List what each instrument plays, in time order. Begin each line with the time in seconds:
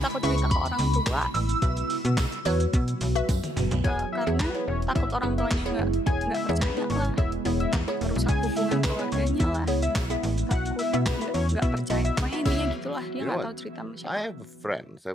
Already playing: ambient pad C#3 G#3 B3 E4, synth bell B5
0.10 closed hi-hat, shaker
0.23 fm bass C#2, synth pluck C#4 E4 G#4 B4 E5, synth bell C#6, open hi-hat, shaker
0.38 closed hi-hat, shaker
0.51 fm bass E2, synth bell B5, kick, closed hi-hat, shaker
0.66 closed hi-hat, shaker
0.79 fm bass C#2, open hi-hat, shaker
0.94 closed hi-hat, shaker
1.07 fm bass B1, kick, snare, clap, closed hi-hat, tambourine, shaker
1.21 closed hi-hat, shaker
1.34 fm bass A1, synth bell E6, open hi-hat, shaker
1.49 closed hi-hat, shaker
1.62 fm bass B1, ambient pad E3 F#3 F#4, synth pluck F#4 B4 E5, kick, closed hi-hat, shaker
1.77 closed hi-hat, shaker
1.90 open hi-hat, shaker
2.05 fm bass B2, closed hi-hat, shaker
2.17 kick, snare, clap, closed hi-hat, tambourine, shaker
2.32 closed hi-hat, shaker
2.45 fm bass E2, synth pluck F#4 B4 C#5, open hi-hat, shaker
2.60 closed hi-hat, shaker
2.73 fm bass B2, kick, closed hi-hat, shaker
2.88 closed hi-hat, shaker
3.01 fm bass B1, open hi-hat, shaker
3.15 synth pluck F#4 B4 E5, closed hi-hat, shaker
3.29 fm bass F#2, kick, closed hi-hat, high tom, tambourine, shaker
3.44 closed hi-hat, mid tom, shaker
3.56 fm bass F#1, mid tom, open hi-hat, shaker
3.71 fm bass B1, closed hi-hat, floor tom, shaker
3.84 ambient pad C#3 G#3 B3 E4, synth pluck B3 E4 G#4 C#5, analog synth lead G#5, kick, closed hi-hat
3.99 closed hi-hat
4.12 analog synth lead E5
4.26 fm bass E2, synth pluck B3 E4 G#4 C#5, closed hi-hat
4.40 analog synth lead B4, kick, snare, clap, closed hi-hat
4.54 synth pluck B3 E4 G#4 C#5, closed hi-hat
4.68 fm bass E1, analog synth lead C#5
4.82 closed hi-hat
4.95 fm bass G#1, synth pluck B3 E4 G#4 C#5, analog synth lead E5, kick, closed hi-hat
5.10 closed hi-hat
5.23 fm bass F#1, synth pluck B3 E4 G#4 B4
5.38 analog synth lead E5, closed hi-hat
5.51 fm bass E1, kick, snare, clap, closed hi-hat
5.65 synth pluck B3 E4 G#4 C#5, closed hi-hat
5.79 fm bass F#1
5.93 closed hi-hat
6.06 fm bass E1, synth pluck B3 E4 G#4 C#5, analog synth lead G#5, kick, closed hi-hat
6.21 closed hi-hat
6.34 analog synth lead E5, open hi-hat
6.49 fm bass E2, synth pluck B3 E4 G#4 C#5, closed hi-hat
6.62 analog synth lead B4, kick, snare, clap, closed hi-hat
6.77 synth pluck B3 E4 G#4 B4, closed hi-hat
6.90 fm bass G#1, analog synth lead C#5, open hi-hat
7.05 closed hi-hat
7.17 fm bass E1, synth pluck B3 E4 G#4 C#5, analog synth lead E5, kick, closed hi-hat
7.32 closed hi-hat
7.45 fm bass E1, synth pluck B3 E4 G#4 C#5, open hi-hat
7.60 analog synth lead E5, closed hi-hat
7.73 fm bass E2, kick, snare, clap, closed hi-hat
7.88 synth pluck B3 E4 G#4 C#5, closed hi-hat
8.01 fm bass E1, open hi-hat
8.15 fm bass B1, closed hi-hat
8.29 fm bass C#2, synth pluck B3 E4 G#4 C#5, analog synth lead G#5, kick, closed hi-hat, shaker
8.43 closed hi-hat, shaker
8.56 analog synth lead E5, open hi-hat, shaker
8.71 fm bass C#3, synth pluck B3 E4 G#4 C#5, closed hi-hat, shaker
8.84 analog synth lead B4, kick, snare, clap, closed hi-hat, tambourine, shaker
8.99 synth pluck B3 E4 G#4 C#5, closed hi-hat, shaker
9.12 fm bass C#2, analog synth lead C#5, open hi-hat, shaker
9.27 closed hi-hat, shaker
9.40 fm bass E2, synth pluck B3 E4 G#4 C#5, analog synth lead E5, kick, closed hi-hat, shaker
9.54 closed hi-hat, shaker
9.67 fm bass C#2, synth pluck B3 E4 G#4 C#5, open hi-hat, shaker
9.82 analog synth lead E5, closed hi-hat, shaker
9.95 fm bass B1, kick, snare, clap, closed hi-hat, tambourine, shaker
10.10 synth pluck B3 E4 G#4 E5, closed hi-hat, shaker
10.23 fm bass A1, open hi-hat, shaker
10.38 closed hi-hat, shaker
10.51 fm bass B1, ambient pad E3 F#3 F#4, synth pluck B3 E4 F#4 E5, analog synth lead F#5, kick, closed hi-hat, shaker
10.66 closed hi-hat, shaker
10.79 analog synth lead E5, open hi-hat, shaker
10.93 fm bass B2, synth pluck B3 E4 F#4 E5, closed hi-hat, shaker
11.06 analog synth lead B4, kick, snare, clap, closed hi-hat, tambourine, shaker
11.21 synth pluck B3 E4 F#4 E5, closed hi-hat, shaker
11.34 fm bass E2, analog synth lead C#5, open hi-hat, shaker
11.49 closed hi-hat, shaker
11.62 fm bass B2, synth pluck B3 E4 F#4 E5, analog synth lead E5, kick, closed hi-hat, shaker
11.77 closed hi-hat, shaker
11.90 fm bass B1, synth pluck B3 E4 F#4 D#5, open hi-hat, shaker
12.04 analog synth lead E5, closed hi-hat, shaker
12.18 fm bass C#2, kick, snare, clap, closed hi-hat, tambourine, shaker
12.32 synth pluck B3 E4 F#4 E5, closed hi-hat, shaker
12.45 fm bass C#2, synth pluck B3 E4 G#4 C#5, analog synth lead E5, kick, crash, tambourine